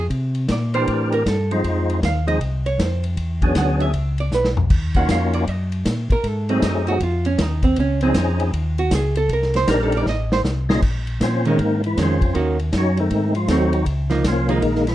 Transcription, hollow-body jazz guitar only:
0.52 0.74 D5 medium
0.75 1.10 C5 medium
1.14 1.26 A#4 medium
1.28 1.51 A4 medium
2.05 2.27 F5 medium
2.28 2.63 D#5 medium
2.66 2.81 C#5 medium
2.81 3.04 C5 medium
3.58 3.81 F#5 medium
3.81 4.17 E5 medium
4.20 4.33 D5 medium
4.34 4.49 B4 medium
4.96 5.09 F#5 loud
5.11 5.34 F5 medium
5.34 5.49 D5 loud
5.49 6.11 D#5 medium
6.12 6.27 A#4 medium
6.27 6.49 A4 medium
6.50 6.62 C4 medium
6.64 6.87 D#4 medium
6.88 7.01 F#4 loud
7.03 7.26 F4 medium
7.26 7.41 C#4 medium
7.41 7.64 D#4 medium
7.64 7.77 C4 medium
7.80 8.02 C#4 medium
8.03 8.17 C4 medium
8.17 8.41 D#4 medium
8.41 8.56 E4 medium
8.56 8.78 F4 medium
8.79 8.92 F#4 medium
8.95 9.17 G#4 medium
9.17 9.30 A4 loud
9.33 9.55 A#4 medium
9.56 9.68 C5 loud
9.71 9.82 A#4 medium
9.83 9.94 A4 medium
9.97 10.07 D5 medium
10.09 10.31 D#5 loud
10.33 10.40 C5 loud
11.46 11.58 D#3 medium
11.46 11.58 G#3 medium
11.46 11.58 C#4 medium
11.98 12.19 D#3 medium
11.98 12.19 G#3 medium
11.98 12.20 C#4 medium
12.34 12.57 D#3 medium
12.34 12.57 A#3 medium
12.34 12.57 C#4 medium
12.34 12.57 F#4 medium
13.49 13.71 F#3 medium
13.49 13.71 A3 medium
13.49 13.72 C4 medium
14.10 14.23 F3 medium
14.10 14.24 A#3 medium
14.10 14.24 D#4 medium
14.48 14.61 F3 medium
14.48 14.62 A#3 medium
14.48 14.62 D#4 medium

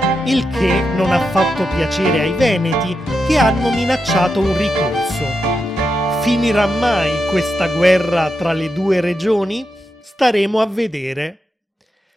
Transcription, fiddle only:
0.00 0.17 C4 medium
0.53 1.00 A#3 loud
1.03 1.22 C4 loud
1.21 1.37 D4 loud
1.37 1.54 E4 loud
1.55 2.69 D4 loud
3.08 3.55 C5 loud
3.58 3.75 G5 loud
3.73 3.94 F5 loud
3.92 4.07 E5 loud
4.08 4.32 D5 medium
4.42 4.90 D5 loud
4.93 5.09 G5 medium
5.11 5.58 F5 medium
5.78 9.26 D5 loud

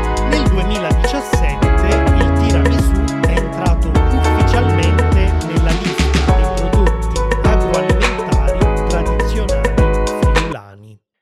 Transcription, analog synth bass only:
0.00 0.13 A1 medium
0.17 0.44 G#1 loud
0.46 0.73 G#1 loud
1.33 1.60 F#1 medium
1.63 2.03 C#2 loud
2.07 2.46 E2 medium
2.50 2.76 D#2 medium
2.79 3.06 C#2 loud
3.66 3.93 B1 medium
3.95 4.36 D#2 loud
4.40 4.79 F#2 medium
4.83 5.10 E2 loud
5.12 5.39 D#2 loud
5.99 6.26 C#2 medium
6.28 6.69 F#1 loud
6.73 7.12 A1 loud
7.16 7.43 G#1 medium
7.45 7.72 F#1 loud
8.32 8.59 E1 medium
8.61 9.02 G#1 loud
9.06 9.45 A1 loud
9.49 9.76 G#1 loud
9.78 10.05 G#1 loud

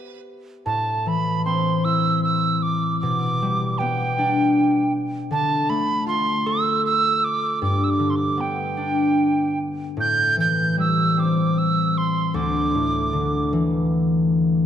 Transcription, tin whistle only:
0.66 1.10 A5 medium
1.08 1.45 B5 medium
1.45 1.86 C6 medium
1.85 2.23 E6 medium
2.24 2.64 E6 medium
2.62 2.99 D6 medium
3.00 3.80 D6 medium
3.78 4.93 G5 medium
5.32 5.71 A5 medium
5.70 6.07 B5 medium
6.08 6.48 C6 medium
6.47 6.84 E6 medium
6.86 7.26 E6 medium
7.24 7.62 D6 medium
7.63 7.86 D6 medium
7.84 7.92 E6 soft
7.90 8.11 D6 medium
8.10 8.17 C6 medium
8.16 8.42 D6 medium
8.41 9.59 G5 medium
10.00 10.36 G6 medium
10.40 10.76 G6 medium
10.80 11.21 E6 medium
11.20 11.60 D6 medium
11.58 11.99 E6 medium
11.98 12.36 C6 medium
12.35 13.52 D6 medium

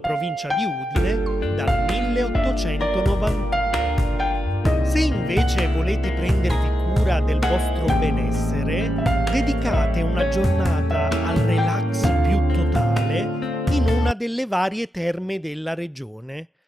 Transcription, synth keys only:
0.94 4.60 A#3 medium
0.94 4.61 D4 medium
0.94 4.62 F4 medium
0.98 4.62 A4 medium
4.63 7.83 A#3 medium
4.63 7.84 D#4 medium
4.63 7.85 E4 medium
4.68 7.85 G#4 medium
7.86 11.08 E3 medium
7.86 11.06 A#3 medium
7.86 11.07 C#4 medium
7.91 11.09 G4 medium
11.10 12.03 A#3 medium
11.10 12.04 C#4 soft
11.10 12.04 E4 soft
11.10 12.04 A4 medium
12.01 14.11 A3 medium
12.01 14.11 C4 medium
12.01 14.11 D4 medium
12.01 14.11 F4 medium

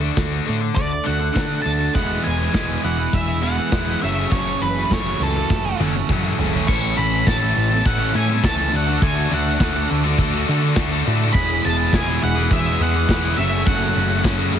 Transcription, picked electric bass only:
0.17 0.39 D2 medium
0.49 0.70 A2 medium
0.76 0.98 D2 medium
1.07 1.29 D2 medium
1.35 1.57 D3 medium
1.66 1.88 D2 medium
1.95 2.17 E1 medium
2.26 2.48 E1 medium
2.54 2.76 E1 medium
2.84 3.06 E1 medium
3.14 3.58 E1 medium
3.72 3.94 E1 medium
4.03 4.25 F#1 medium
4.32 4.54 F#1 loud
4.61 4.83 F#1 medium
4.91 5.13 F#1 medium
5.20 5.42 C#2 medium
5.50 5.72 F#1 medium
5.79 6.01 F#1 medium
6.09 6.31 F#2 medium
6.39 6.60 F#1 medium
6.68 6.93 A1 loud
6.97 7.22 A1 medium
7.27 7.51 A1 medium
7.56 7.81 A1 medium
7.86 8.10 A1 medium
8.15 8.39 A2 medium
8.44 8.68 C#2 medium
8.72 8.97 D2 medium
9.02 9.26 D2 loud
9.31 9.56 D2 loud
9.60 9.85 D2 medium
9.91 10.15 D2 medium
10.19 10.43 D2 medium
10.49 10.73 D3 medium
10.77 11.01 D2 loud
11.07 11.31 A2 loud
11.34 11.59 E1 loud
11.65 11.89 E1 medium
11.93 12.17 E1 medium
12.23 12.47 E1 medium
12.51 12.75 E1 loud
12.80 13.04 E2 medium
13.09 13.33 E1 medium
13.37 13.62 F#1 loud
13.67 13.91 F#1 loud
13.96 14.20 F#1 medium
14.25 14.49 F#1 medium
14.52 14.59 F#1 medium

